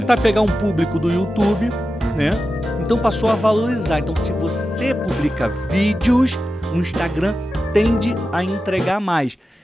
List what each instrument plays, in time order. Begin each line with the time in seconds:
Already playing: fingered electric bass G2, tonewheel organ C4
0.17 fingered electric bass A1, upright piano E4 G4 A#4 C5, kick, snare, closed hi-hat
0.47 fingered electric bass G1, tonewheel organ F3 A3 A#3, upright piano F4 A4 A#4 D5, kick, closed hi-hat
0.78 upright piano F4 A4 A#4 F5, closed hi-hat
1.09 upright piano F4 A4 A#4 E5, closed hi-hat
1.39 fingered electric bass D2, upright piano F4 A4 A#4 D5, snare, closed hi-hat
1.70 tonewheel organ F3 A3 A#3, upright piano F4 A4 A#4 D5, closed hi-hat
2.00 fingered electric bass G1, upright piano F4 A4 A#4 E5, kick, closed hi-hat
2.31 fingered electric bass C2, tonewheel organ D3 E3 A#3 D#5, upright piano E4 G4 A#4 D5, kick, closed hi-hat
2.63 upright piano E4 G4 A#4 E5, tonewheel organ C5, closed hi-hat
2.80 tonewheel organ G4
2.93 fingered electric bass C2, upright piano E4 G4 A#4 D5, closed hi-hat
2.97 tonewheel organ A#4
3.12 tonewheel organ C5
3.23 fingered electric bass G2, upright piano E4 G4 A#4 D5, tonewheel organ A#4, snare, closed hi-hat
3.41 tonewheel organ D#4
3.55 upright piano E4 G4 A#4 D5, tonewheel organ G4, closed hi-hat
3.72 tonewheel organ A#4
3.85 fingered electric bass C2, upright piano E4 G4 A#4 D5, tonewheel organ G4, kick, closed hi-hat
4.02 tonewheel organ D#4
4.15 fingered electric bass F2, tonewheel organ D#3 G3 A3, upright piano D#4 G4 A4 C5, kick, closed hi-hat
4.21 tonewheel organ F4
4.35 tonewheel organ G4
4.47 upright piano D#4 G4 A4 C5, tonewheel organ C5, closed hi-hat
4.78 upright piano D#4 G4 A4 D5, closed hi-hat
5.08 fingered electric bass C2, upright piano D#4 G4 A4 C5, snare, closed hi-hat
5.39 upright piano D#4 G4 A4 C5, closed hi-hat
5.69 fingered electric bass F2, tonewheel organ D#3 G3 A3, upright piano D#4 G4 A4 D5, closed hi-hat
6.01 fingered electric bass F2, upright piano D#4 G4 A4 C5, kick, closed hi-hat
6.32 upright piano D#4 G4 A4 C5, closed hi-hat
6.62 fingered electric bass F2, upright piano D#4 G4 A4 C5, closed hi-hat
6.92 fingered electric bass C2, upright piano D#4 G4 A4 C5, snare, closed hi-hat
7.24 upright piano D#4 G4 A4 D#5, closed hi-hat
7.51 fingered electric bass D#2, upright piano D#4 G4 A4 C5, tonewheel organ C#5, kick, closed hi-hat
7.57 tonewheel organ D5
7.83 fingered electric bass F#2, tonewheel organ D#3 A3 C4 A4, upright piano D#4 G#4 A4 C5, kick, closed hi-hat
8.16 upright piano D#4 G#4 A4 C5, tonewheel organ G4, closed hi-hat
8.46 upright piano D#4 G#4 A4 C5, tonewheel organ C#5 D5, closed hi-hat
8.77 fingered electric bass C3, upright piano D#4 G#4 A4 C5, tonewheel organ A4, snare, closed hi-hat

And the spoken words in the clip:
tentar pegar um público do YouTube, né? Então passou a valorizar. Então, se você publica vídeos, o Instagram tende a entregar mais.